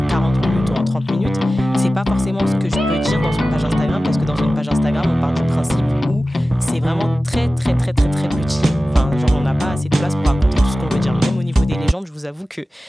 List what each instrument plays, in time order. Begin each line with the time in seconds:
0.10 picked electric bass C2, overdriven electric guitar C3 G3
0.42 picked electric bass A1, overdriven electric guitar C3 G3
0.76 overdriven electric guitar C3 A3
1.09 overdriven electric guitar C3 G3
1.25 picked electric bass G2
1.41 overdriven electric guitar C3 G3
1.58 picked electric bass C3
1.75 overdriven electric guitar C3 G3
2.06 picked electric bass C2, overdriven electric guitar C3 G3
2.40 picked electric bass G2, overdriven electric guitar C3 G3
2.73 picked electric bass D2, overdriven electric guitar D3 A3, electric slide guitar E5
2.90 electric slide guitar D5
3.05 picked electric bass A1, overdriven electric guitar D3 A3, electric slide guitar B4
3.23 electric slide guitar A4
3.39 overdriven electric guitar D3 B3, electric slide guitar B4
3.72 overdriven electric guitar D3 A3, electric slide guitar F#4
3.88 picked electric bass F#2
4.05 overdriven electric guitar D3 A3
4.22 picked electric bass A1
4.38 overdriven electric guitar D3 A3
4.71 picked electric bass D2, overdriven electric guitar D3 A3
5.03 overdriven electric guitar E2 B2, picked electric bass E2
5.37 overdriven electric guitar E2 B2
5.70 picked electric bass D2, overdriven electric guitar E2 B2
6.02 overdriven electric guitar E2 C#3
6.35 overdriven electric guitar E2 B2
6.51 picked electric bass B1
6.68 overdriven electric guitar E2 B2
6.85 picked electric bass E3
7.01 overdriven electric guitar E2 B2
7.33 picked electric bass E2, overdriven electric guitar E2 B2
7.66 picked electric bass B1, overdriven electric guitar E2 B2
7.98 overdriven electric guitar G2 D3, picked electric bass G2, kick, closed hi-hat
8.30 picked electric bass D2, overdriven electric guitar G2 D3, closed hi-hat
8.63 overdriven electric guitar G2 E3, snare, closed hi-hat
8.96 overdriven electric guitar G2 D3, kick, closed hi-hat
9.12 picked electric bass B2
9.28 overdriven electric guitar G2 D3, kick, closed hi-hat
9.44 picked electric bass D2
9.60 overdriven electric guitar G2 D3, closed hi-hat
9.92 overdriven electric guitar G2 D3, picked electric bass G2, snare, closed hi-hat
10.25 overdriven electric guitar G2 D3, kick, closed hi-hat
10.42 picked electric bass D2, kick
10.57 picked electric bass C2, overdriven electric guitar C3 G3, kick, closed hi-hat
10.90 picked electric bass A1, overdriven electric guitar C3 G3, closed hi-hat
11.22 overdriven electric guitar C3 A3, snare, closed hi-hat
11.56 overdriven electric guitar C3 G3, kick, closed hi-hat
11.72 picked electric bass G2
11.88 overdriven electric guitar C3 G3, kick, closed hi-hat